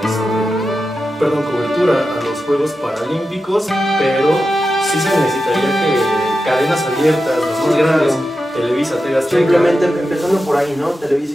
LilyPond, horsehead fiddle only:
\new Staff \with { instrumentName = "Horsehead fiddle" } { \time 4/4 \tempo 4 = 64 a4 d'2 r4 | g'8 g'4. g'4 g'8 e'8~ | e'4 d'8 e'8 d'4 r4 | }